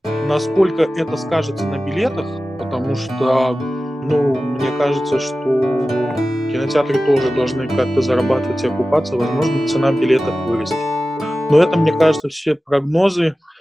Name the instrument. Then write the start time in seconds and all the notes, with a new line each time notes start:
steel-string acoustic guitar
0.04 A2 D3 A3 D4 E4
0.55 D3
1.07 B2
1.32 A2
1.58 G2 G4
2.10 E3
2.59 G2
2.84 A2
3.09 B2 F#4
3.60 D3
4.09 B2
4.34 C#3
4.59 D3 D4 F#4 A4
5.12 D4
5.62 C#3
5.89 B2 D4
6.15 A2 E4
6.67 D3
6.94 G4
7.16 E2 F#4
7.69 G2 E4
8.19 G3 D4
8.44 B3
8.69 G2
8.95 D4
9.20 B2 D3 A3 D4 F#4
9.42 E4
9.70 D3
9.97 D4
10.19 F#2 F#4
10.47 D4
10.71 D3 A4
11.20 A3 A4
11.49 D4
11.74 A2
12.00 F#4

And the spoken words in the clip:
Насколько это скажется на билетах, потому что, ну, мне кажется, что кинотеатры тоже должны как-то зарабатывать и окупаться, возможно, цена билетов вырастет. Но это, мне кажется, все прогнозы.